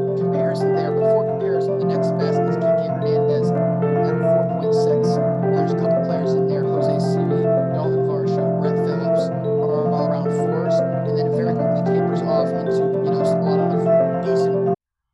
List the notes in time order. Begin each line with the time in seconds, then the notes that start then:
Already playing: C3 F3 F5
0.07 A3 D5
0.21 F3
0.34 D4 E5
0.60 G4
0.74 F4 F5
0.87 A4
1.01 E5
1.28 C3 F5
1.41 G4
1.54 F5
1.68 A3 D5
1.81 F3
1.94 D4 E5
2.21 A4
2.34 F4 F5
2.48 E3 A#4
2.61 E5
2.89 C3 F5
3.02 A4
3.16 F5
3.29 A#3 D5
3.42 F3
3.55 D4 E5
3.82 A4
3.95 F4 F5
4.09 E3 A#4
4.23 E5
4.49 C3 F5
4.63 A4
4.76 F5
4.89 A#3 D5
5.03 F3
5.16 D4 E5
5.43 G4
5.56 F4 F5
5.70 E3 A4
5.83 E5
5.96 C4
6.10 C3 F5
6.24 G4
6.37 F5
6.50 A3 D5
6.64 F3
6.77 D4 E5
7.04 G4
7.17 F4 F5
7.30 E3 A4
7.44 E5
7.57 C4
7.71 C3 F5
7.84 G4
7.97 F5
8.11 A3 D5
8.24 F3
8.37 D4 E5
8.64 A4
8.77 F4 F5
8.91 E3 A#4
9.04 E5
9.18 C4
9.31 C3 F5
9.44 A4
9.58 F5
9.71 A#3 D5
9.85 F3 F5
9.98 D4 E5
10.25 A4
10.39 F4 F5
10.52 E3 A#4
10.66 E5
10.79 C4
10.92 C3 F5
11.06 A4
11.19 F5
11.33 A#3 D5
11.46 F3 F5
11.59 D4 E5
11.86 G4
11.99 F4 F5
12.12 E3 A4
12.26 E5
12.39 A3 C4
12.53 C3 F5
12.66 G4
12.80 F5
12.93 A3 D5
13.06 F3 F5
13.19 D4 E5
13.46 G4
13.59 F4 F5
13.73 E3 A4
13.86 E5
14.00 A3 C4
14.13 C3 F5
14.26 G4
14.40 F5
14.53 A3 D5
14.66 F3 F5